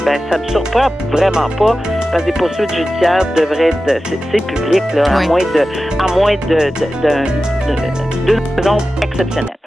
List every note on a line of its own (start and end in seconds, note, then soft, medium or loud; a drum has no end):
0.00 0.42 D2 medium
0.00 0.48 D3 medium
0.00 0.14 A3 medium
0.00 0.50 A3 medium
0.00 0.48 D4 medium
0.00 0.47 F4 medium
0.00 0.13 B4 medium
0.14 0.47 F4 medium
0.14 0.79 A4 medium
0.14 high bongo soft
0.14 high timbale medium
0.14 maracas soft
0.32 high bongo medium
0.32 maracas soft
0.48 0.95 A1 loud
0.48 0.65 A3 medium
0.48 0.65 D4 medium
0.48 0.65 F4 medium
0.48 high timbale medium
0.48 maracas medium
0.65 0.82 F4 medium
0.65 muted nylon-string guitar stroke medium
0.65 high bongo medium
0.65 high timbale medium
0.65 claves medium
0.65 maracas medium
0.82 1.15 D4 medium
0.82 high bongo soft
0.82 maracas soft
0.99 1.78 A1 medium
0.99 1.33 D3 soft
0.99 1.33 A3 medium
0.99 1.33 D4 medium
0.99 1.34 F4 medium
0.99 high bongo soft
0.99 low bongo medium
0.99 high timbale medium
0.99 maracas soft
1.16 1.49 A3 medium
1.16 high bongo soft
1.16 maracas medium
1.33 2.01 E3 medium
1.33 1.84 A3 medium
1.33 1.84 C4 medium
1.33 1.84 E4 medium
1.33 high bongo medium
1.33 high timbale medium
1.33 claves medium
1.33 maracas medium
1.50 1.83 C4 medium
1.50 high bongo soft
1.50 high timbale medium
1.50 maracas soft
1.67 1.75 B4 medium
1.67 high bongo medium
1.67 maracas soft
1.84 2.32 E2 loud
1.84 2.17 A3 medium
1.84 2.01 A3 medium
1.84 2.01 C4 medium
1.84 2.01 E4 medium
1.84 2.21 E5 loud
1.84 high timbale medium
1.84 claves medium
1.84 maracas medium
2.01 muted nylon-string guitar stroke medium
2.01 high bongo medium
2.01 maracas medium
2.18 2.35 C4 medium
2.18 2.56 D5 loud
2.18 high bongo soft
2.18 high timbale medium
2.18 maracas soft
2.35 3.14 E2 medium
2.35 2.68 E3 medium
2.35 2.69 A3 medium
2.35 2.69 C4 medium
2.35 2.68 E4 medium
2.35 2.69 E4 medium
2.35 high bongo soft
2.35 low bongo medium
2.35 high timbale loud
2.35 low timbale medium
2.35 claves medium
2.35 maracas soft
2.52 3.25 E5 loud
2.52 high bongo soft
2.52 maracas medium
2.69 3.19 B2 medium
2.69 3.20 E3 medium
2.69 2.86 G#3 medium
2.69 3.20 G#3 medium
2.69 3.20 B3 medium
2.69 3.19 E4 medium
2.69 high bongo medium
2.69 high timbale medium
2.69 claves medium
2.69 maracas medium
2.86 3.19 E4 medium
2.86 high bongo soft
2.86 high timbale medium
2.86 maracas soft
3.03 high bongo medium
3.03 maracas soft
3.20 3.68 E2 medium
3.20 3.37 E3 medium
3.20 3.37 G#3 medium
3.20 3.36 B3 medium
3.20 3.37 B3 medium
3.20 3.36 E4 medium
3.20 3.38 D5 medium
3.20 high timbale medium
3.20 maracas medium
3.36 3.53 E4 medium
3.36 3.57 D5 medium
3.36 muted nylon-string guitar stroke medium
3.36 high bongo medium
3.36 high timbale medium
3.36 claves medium
3.36 maracas medium
3.54 3.87 B3 medium
3.54 3.89 E5 medium
3.54 high bongo soft
3.54 maracas soft
3.71 4.50 F2 medium
3.71 4.04 E3 soft
3.71 4.04 G#3 medium
3.71 4.04 B3 medium
3.71 4.05 E4 medium
3.71 high bongo soft
3.71 low bongo medium
3.71 high timbale medium
3.71 low timbale medium
3.71 maracas soft
3.88 high bongo soft
3.88 maracas medium
4.05 4.55 C3 medium
4.05 4.57 F3 medium
4.05 4.56 A3 medium
4.05 4.55 C4 medium
4.05 4.55 F4 medium
4.05 high bongo medium
4.05 high timbale medium
4.05 claves medium
4.05 maracas medium
4.21 4.54 C4 medium
4.21 high bongo soft
4.21 high timbale medium
4.21 maracas soft
4.39 4.60 C5 loud
4.39 high bongo medium
4.39 maracas soft
4.55 5.03 A2 medium
4.55 4.71 F3 medium
4.55 4.89 A3 medium
4.55 4.72 A3 medium
4.55 4.72 C4 medium
4.55 4.72 F4 medium
4.55 4.77 D5 medium
4.55 high timbale medium
4.55 claves medium
4.55 maracas medium
4.73 4.93 E5 loud
4.73 muted nylon-string guitar stroke medium
4.73 high bongo medium
4.73 maracas medium
4.89 5.06 C4 medium
4.89 5.28 D5 loud
4.89 high bongo soft
4.89 high timbale medium
4.89 maracas soft
5.06 5.85 D2 medium
5.06 5.40 F3 soft
5.06 5.40 A3 soft
5.06 5.40 C4 soft
5.06 5.39 F4 medium
5.06 5.41 F4 medium
5.06 high bongo soft
5.06 low bongo medium
5.06 high timbale medium
5.06 claves medium
5.06 maracas soft
5.23 5.42 C5 medium
5.23 high bongo soft
5.23 maracas medium
5.40 5.91 D3 medium
5.40 5.91 F3 medium
5.40 5.57 A3 medium
5.40 5.91 A3 medium
5.40 5.90 D4 medium
5.40 5.90 E4 medium
5.40 5.60 B4 medium
5.40 high bongo medium
5.40 high timbale medium
5.40 claves medium
5.40 maracas medium
5.57 5.90 E4 medium
5.57 6.26 A4 medium
5.57 high bongo soft
5.57 high timbale medium
5.57 maracas soft
5.74 high bongo medium
5.74 maracas soft
5.90 6.38 A1 medium
5.90 6.07 F3 medium
5.90 6.07 A3 medium
5.90 6.08 D4 medium
5.90 6.07 D4 medium
5.90 6.07 E4 medium
5.90 high timbale medium
5.90 maracas medium
6.08 6.25 E4 medium
6.08 muted nylon-string guitar stroke medium
6.08 high bongo medium
6.08 high timbale medium
6.08 claves medium
6.08 maracas medium
6.25 6.59 D4 medium
6.25 high bongo soft
6.25 maracas soft
6.42 7.21 E1 medium
6.42 6.75 F3 soft
6.42 6.76 A3 medium
6.42 6.76 D4 medium
6.42 6.75 E4 medium
6.42 high bongo soft
6.42 low bongo medium
6.42 high timbale medium
6.42 low timbale medium
6.42 maracas soft
6.59 high bongo soft
6.59 maracas medium
6.75 7.26 B2 medium
6.75 7.26 E3 medium
6.75 7.26 G#3 medium
6.75 7.26 B3 medium
6.75 7.25 E4 medium
6.75 high bongo medium
6.75 high timbale medium
6.75 claves medium
6.75 maracas medium
6.92 7.26 B3 medium
6.92 high bongo soft
6.92 high timbale medium
6.92 maracas soft
7.10 7.16 B4 loud
7.10 high bongo medium
7.10 maracas soft
7.25 7.74 B1 loud
7.25 7.43 E3 medium
7.25 7.60 G#3 medium
7.25 7.43 G#3 medium
7.25 7.44 B3 medium
7.25 7.43 E4 medium
7.25 7.44 D5 medium
7.25 high timbale medium
7.25 claves medium
7.25 maracas medium
7.43 7.61 E5 loud
7.43 muted nylon-string guitar stroke medium
7.43 high bongo medium
7.43 maracas medium
7.60 7.78 B3 medium
7.60 7.76 D5 loud
7.60 high bongo soft
7.60 high timbale medium
7.60 maracas soft
7.76 8.57 F1 medium
7.76 8.11 E3 soft
7.76 8.12 G#3 medium
7.76 8.12 B3 medium
7.76 8.11 E4 medium
7.76 8.12 E4 medium
7.76 7.95 E5 loud
7.76 high bongo soft
7.76 low bongo medium
7.76 high timbale medium
7.76 low timbale medium
7.76 claves medium
7.76 maracas soft
7.94 9.13 A4 medium
7.94 high bongo soft
7.94 maracas medium
8.11 8.62 F3 medium
8.11 8.62 G3 medium
8.11 8.29 A3 medium
8.11 8.62 C4 medium
8.11 8.61 F4 medium
8.11 high bongo medium
8.11 high timbale medium
8.11 claves medium
8.11 maracas medium
8.28 8.62 F4 medium
8.28 high bongo soft
8.28 high timbale medium
8.28 maracas soft
8.45 high bongo medium
8.45 maracas soft
8.62 9.10 C2 medium
8.62 8.79 G3 medium
8.62 8.80 C4 medium
8.62 8.79 F4 medium
8.62 high timbale medium
8.62 maracas medium
8.79 8.96 F4 medium
8.79 muted nylon-string guitar stroke medium
8.79 high bongo medium
8.79 claves medium
8.79 maracas loud
8.97 9.30 C4 medium
8.97 high bongo soft
8.97 high timbale loud
8.97 maracas soft
9.13 9.48 A1 medium
9.13 9.47 F3 soft
9.13 9.47 G3 medium
9.13 9.48 C4 medium
9.13 9.48 F4 medium
9.13 high bongo soft
9.13 low bongo medium
9.13 maracas soft
9.19 low timbale medium
9.30 9.48 A3 medium
9.30 high bongo soft
9.30 low timbale medium
9.30 maracas medium
9.42 low timbale loud